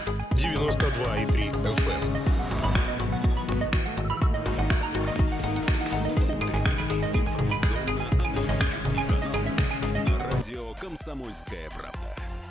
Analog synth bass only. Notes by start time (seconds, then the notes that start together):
0.07 G#1
0.56 G#1
0.68 G#1
1.04 G#1
1.53 G#1
2.02 G#1
2.51 G#1
2.64 G#1
3.00 G#1
3.49 G#1
3.97 G#1
4.46 G#1
4.59 G#1
4.95 G#1
5.44 G#1
5.92 G#1
6.41 G#1
6.54 G#1
6.90 G#1
7.39 G#1
7.87 G#1
8.36 G#1
8.49 G#1
8.85 G#1
9.34 G#1
9.83 G#1
10.31 G#1